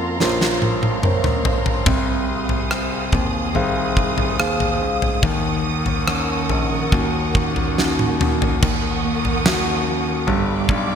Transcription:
Already playing: F2 A#3 F4 A#4 F5 A#5 C6
0.20 A#1 F4 A#4 C5 C#5, snare
0.41 snare
0.62 high tom
0.83 high tom
1.03 A#4 C5 C#5, mid tom
1.24 mid tom
1.45 floor tom
1.66 floor tom
1.85 C2 C3 C4 G#4 D#6, kick, floor tom
2.49 floor tom
2.71 C4, cross-stick
3.12 D#2, kick, floor tom
3.55 C2 D#3 G#4 C5 F5, floor tom
3.97 kick
4.18 floor tom
4.39 D#2 G#4 C5 F5, cross-stick
4.60 floor tom
4.81 C#2
5.02 floor tom
5.23 D#2 D#3 A#4 F#5 C#6, kick, floor tom
5.86 floor tom
6.08 C#4, cross-stick
6.49 A#1, floor tom
6.92 D#2 A#3 C#4 D#4 F#4, kick, floor tom
7.35 kick
7.56 floor tom
7.78 C#4 D#4 F#4, snare
7.99 high tom
8.21 mid tom
8.42 floor tom
8.63 D#2 D#3 A#4 F#5 C#6 D#6, kick, floor tom, crash
9.05 A#3
9.25 floor tom
9.46 A#3 C#4 F#4, snare
9.87 A#3
10.27 G1 G2 G3 G4 F5 B5 D6, floor tom
10.69 B1 D4, kick

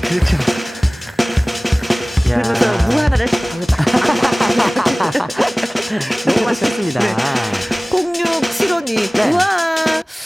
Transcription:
0.03 snare
0.12 closed hi-hat
0.22 kick
0.29 kick, closed hi-hat
0.39 snare
0.47 snare, closed hi-hat
0.57 snare
0.65 closed hi-hat
0.75 closed hi-hat
0.83 kick, closed hi-hat
0.93 closed hi-hat
1.01 closed hi-hat
1.19 snare, closed hi-hat
1.29 snare
1.36 kick, closed hi-hat
1.47 snare
1.55 closed hi-hat
1.65 snare
1.72 kick, closed hi-hat
1.82 snare
1.90 snare, closed hi-hat
2.00 snare
2.08 open hi-hat
2.17 kick
2.26 kick, closed hi-hat
2.44 closed hi-hat
2.54 snare
2.61 snare, closed hi-hat
2.72 snare
2.79 kick, closed hi-hat
2.90 snare
2.97 closed hi-hat
3.07 kick
3.15 kick, closed hi-hat
3.26 snare
3.33 snare, closed hi-hat
3.43 snare
3.50 closed hi-hat
3.62 closed hi-hat
3.69 kick, closed hi-hat
3.78 closed hi-hat
3.87 snare, closed hi-hat
3.96 snare, closed hi-hat
4.05 snare, closed hi-hat
4.14 snare
4.23 snare, closed hi-hat
4.32 snare, closed hi-hat
4.40 snare, closed hi-hat
4.49 snare, closed hi-hat
4.58 snare, closed hi-hat
4.67 snare
4.76 closed hi-hat
4.85 snare, closed hi-hat
4.94 snare
5.03 closed hi-hat
5.12 closed hi-hat
5.30 closed hi-hat
5.40 snare
5.47 closed hi-hat
5.57 snare
5.65 closed hi-hat
5.75 snare
5.82 closed hi-hat
6.01 closed hi-hat
6.10 snare
6.18 closed hi-hat
6.28 snare
6.36 snare, closed hi-hat
6.47 snare
6.54 open hi-hat
6.64 snare, closed hi-hat
6.71 snare
6.82 open hi-hat
6.90 closed hi-hat
7.00 snare
7.08 closed hi-hat
7.18 snare
7.25 closed hi-hat
7.35 snare
7.44 closed hi-hat
7.53 snare
7.61 closed hi-hat
7.71 snare
7.79 open hi-hat
7.97 closed hi-hat
8.14 closed hi-hat
8.25 snare
8.33 closed hi-hat
8.42 snare
8.51 closed hi-hat
8.60 snare
8.68 closed hi-hat
8.87 closed hi-hat
8.96 snare
9.04 closed hi-hat
9.14 snare
9.22 closed hi-hat
9.32 closed hi-hat
9.40 closed hi-hat
9.50 closed hi-hat
9.58 closed hi-hat
9.76 closed hi-hat
9.86 snare
9.94 closed hi-hat

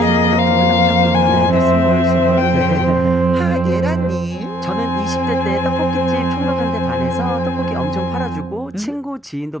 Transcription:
Already playing: F2 A#3 G#4
0.04 D#5
0.39 C5 F5
1.14 G#5
1.54 C4 E5
2.38 G5
2.82 C4 C5
4.35 F2 C4 C5 G#5

